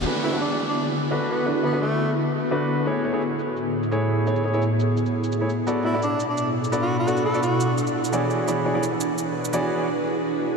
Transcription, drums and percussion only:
2.16 shaker
2.26 shaker
2.43 shaker
2.51 shaker
2.69 shaker
2.87 shaker
3.22 shaker
3.39 shaker
3.57 shaker
3.83 shaker
3.92 shaker
4.27 shaker
4.36 shaker
4.54 shaker
4.62 shaker
4.80 shaker
4.97 shaker
5.06 shaker
5.24 shaker
5.32 shaker
5.50 shaker
5.67 shaker
6.03 shaker
6.20 shaker
6.38 shaker
6.64 shaker
6.73 shaker
7.08 shaker
7.17 shaker
7.35 shaker
7.43 shaker
7.61 shaker
7.78 shaker
7.87 shaker
8.05 shaker
8.13 shaker
8.31 shaker
8.48 shaker
8.83 shaker
9.01 shaker
9.18 shaker
9.45 shaker
9.53 shaker

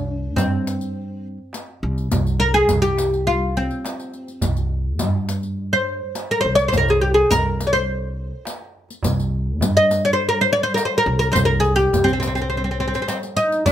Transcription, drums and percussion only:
0.37 riq, darbuka dum
0.67 riq
0.81 riq, darbuka ka
0.96 darbuka ka
1.53 riq, darbuka tek
1.67 darbuka ka
1.82 darbuka ka
1.97 riq, darbuka ka
2.11 riq, darbuka dum
2.26 riq, darbuka ka
2.40 darbuka ka
2.54 riq, darbuka ka
2.68 riq, darbuka dum
2.83 riq
2.97 riq, darbuka tek
3.12 riq, darbuka ka
3.27 riq
3.57 riq
3.71 riq
3.85 riq, darbuka tek
4.00 riq
4.13 riq, darbuka ka
4.27 riq, darbuka ka
4.41 riq, darbuka dum
4.57 riq
4.99 riq, darbuka dum
5.29 riq
5.43 riq, darbuka ka
5.58 darbuka ka
6.15 riq, darbuka tek
6.30 darbuka ka
6.59 riq
6.73 riq, darbuka dum
6.88 riq
7.31 riq, darbuka dum
7.61 riq
7.74 riq, darbuka ka
7.88 darbuka ka
8.45 riq, darbuka tek
8.60 darbuka ka
8.75 darbuka ka
8.89 riq, darbuka ka
9.03 riq, darbuka dum
9.20 riq
9.61 riq, darbuka dum
9.91 riq
10.04 riq, darbuka ka
10.19 darbuka ka
10.77 riq, darbuka tek
10.92 darbuka ka
11.07 darbuka ka
11.21 riq
11.35 riq, darbuka dum
11.64 riq, darbuka ka
11.79 riq
11.93 riq, darbuka dum
12.08 riq, darbuka ka
12.22 riq, darbuka tek
12.37 riq
12.52 darbuka ka
12.94 riq
13.08 riq, darbuka tek
13.23 riq, darbuka ka
13.37 riq, darbuka ka
13.51 riq, darbuka ka
13.65 riq, darbuka dum

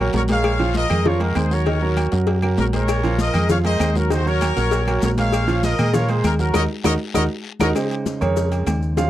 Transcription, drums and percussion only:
0.13 cowbell, high conga, low timbale, short guiro
0.28 cowbell, high conga, low agogo, short guiro
0.44 cowbell, high conga, low agogo, long guiro, claves
0.59 high conga, low agogo
0.74 cowbell, high conga, low timbale, short guiro
0.90 low conga, low agogo, short guiro, claves
1.05 cowbell, high conga, low conga, long guiro
1.20 cowbell, high conga, low agogo
1.35 cowbell, high conga, low timbale, low agogo, short guiro, claves
1.51 short guiro
1.66 cowbell, high conga, low agogo, long guiro
1.82 high conga
1.97 cowbell, high conga, low timbale, low agogo, short guiro, claves
2.12 cowbell, high conga, short guiro
2.27 cowbell, high conga, low agogo, long guiro
2.42 high conga, low agogo, claves
2.58 cowbell, high conga, low timbale, short guiro
2.73 cowbell, high conga, low agogo, short guiro
2.88 cowbell, high conga, low agogo, long guiro, claves, maracas
3.03 high conga, low agogo, maracas
3.19 cowbell, high conga, low timbale, short guiro, maracas
3.34 low conga, low agogo, short guiro, claves, maracas
3.49 cowbell, high conga, low conga, long guiro, maracas
3.64 cowbell, high conga, low agogo, maracas
3.80 cowbell, high conga, low timbale, low agogo, short guiro, claves, maracas
3.95 high conga, short guiro, maracas
4.10 cowbell, low agogo, long guiro, maracas
4.26 high conga, maracas
4.41 cowbell, high conga, low timbale, low agogo, short guiro, claves, maracas
4.57 cowbell, high conga, short guiro, maracas
4.71 cowbell, high conga, low agogo, long guiro, maracas
4.87 high conga, low agogo, claves, maracas
5.02 cowbell, high conga, low timbale, short guiro, maracas
5.18 cowbell, high conga, low agogo, short guiro, maracas
5.33 cowbell, low agogo, long guiro, claves, maracas
5.48 high conga, low agogo, maracas
5.63 cowbell, high conga, low timbale, short guiro, maracas
5.78 low conga, low agogo, short guiro, claves, maracas
5.93 cowbell, high conga, low conga, long guiro, maracas
6.09 cowbell, high conga, low agogo, maracas
6.24 cowbell, high conga, low timbale, low agogo, short guiro, claves, maracas
6.39 high conga, short guiro, maracas
6.54 cowbell, high conga, high timbale, long guiro, claves, maracas
6.84 cowbell, high conga, high timbale, long guiro, claves, maracas
7.14 cowbell, high conga, high timbale, long guiro, claves, maracas
7.60 cowbell, high conga, high timbale, long guiro, claves, maracas
7.75 cowbell, high conga, low agogo, claves, maracas
7.91 high conga, low agogo, maracas
8.06 cowbell, high conga, low timbale, maracas
8.21 low conga, low agogo, claves, maracas
8.37 cowbell, high conga, maracas
8.52 cowbell, high conga, low agogo, maracas
8.67 cowbell, high conga, low timbale, low agogo, claves, maracas
8.82 maracas
8.97 cowbell, high conga, low agogo, maracas

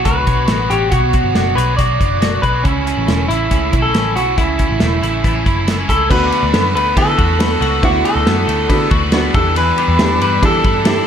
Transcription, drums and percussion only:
0.05 kick, closed hi-hat
0.27 kick, closed hi-hat
0.48 snare, closed hi-hat
0.71 closed hi-hat
0.92 kick, closed hi-hat
1.13 kick, closed hi-hat
1.35 snare, closed hi-hat
1.58 closed hi-hat
1.79 kick, closed hi-hat
2.01 kick, closed hi-hat
2.22 snare, closed hi-hat
2.43 kick, closed hi-hat
2.65 kick, closed hi-hat
2.87 closed hi-hat
3.08 snare, closed hi-hat
3.31 closed hi-hat
3.51 kick, closed hi-hat
3.73 kick, closed hi-hat
3.94 snare, closed hi-hat
4.17 closed hi-hat
4.38 kick, closed hi-hat
4.59 kick, closed hi-hat
4.80 snare, closed hi-hat
5.03 closed hi-hat
5.24 kick, closed hi-hat
5.46 kick, closed hi-hat
5.68 snare, closed hi-hat
5.89 kick, closed hi-hat
6.11 kick, crash
6.32 ride
6.54 snare, ride
6.77 ride
6.97 kick, ride
7.19 kick, ride
7.40 snare, ride
7.62 ride
7.83 kick, ride
8.05 ride
8.27 snare, ride
8.49 ride
8.70 kick, ride
8.91 kick, ride
9.12 snare, ride
9.34 kick, ride
9.56 ride
9.78 ride
9.99 snare, ride
10.21 ride
10.43 kick, ride
10.64 kick, ride
10.85 snare, ride

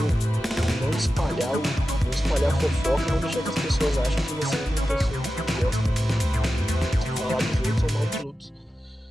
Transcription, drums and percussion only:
0.09 kick, shaker
0.21 shaker
0.34 shaker
0.44 snare, ride, shaker
0.51 snare, ride
0.57 snare, ride, shaker
0.63 snare, ride
0.68 snare, clap, ride, shaker
0.82 shaker
0.92 snare, ride, shaker
1.05 kick, shaker
1.16 kick, ride, shaker
1.30 shaker
1.41 ride, shaker
1.54 shaker
1.65 snare, clap, ride, shaker
1.78 kick, shaker
1.89 ride, shaker
2.02 kick, shaker
2.12 ride, shaker
2.25 snare, shaker
2.36 ride, shaker
2.50 shaker
2.60 snare, clap, ride, shaker
2.74 shaker
2.84 ride, shaker
2.97 snare, shaker
3.08 kick, ride, shaker
3.22 shaker
3.33 ride, shaker
3.46 shaker
3.57 snare, clap, ride, shaker
3.70 kick, shaker
3.81 snare, ride, shaker
3.94 shaker
4.05 ride, shaker
4.17 snare, ride, shaker
4.28 shaker
4.41 ride, shaker
4.53 snare, clap, ride, shaker
4.66 shaker
4.77 ride, shaker
4.90 shaker
5.00 kick, ride, shaker
5.14 shaker
5.24 ride, shaker
5.37 shaker
5.48 snare, clap, ride, shaker
5.61 kick, shaker
5.72 ride, shaker
5.85 kick, shaker
5.96 ride, shaker
6.09 snare, shaker
6.20 ride, shaker
6.34 shaker
6.44 snare, clap, ride, shaker
6.58 shaker
6.68 ride, shaker
6.81 snare, shaker
6.93 kick, ride, shaker
7.06 shaker
7.16 ride, shaker
7.29 shaker
7.40 snare, clap, ride, shaker
7.53 kick, shaker
7.64 ride, shaker
7.78 kick, shaker
7.89 ride, shaker
8.01 shaker
8.12 ride, shaker

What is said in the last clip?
de não espalhar o não espalhar fofoca e não deixar que as pessoas achem que você é uma pessoa que gosta de falar dos outros ou mal dos outros.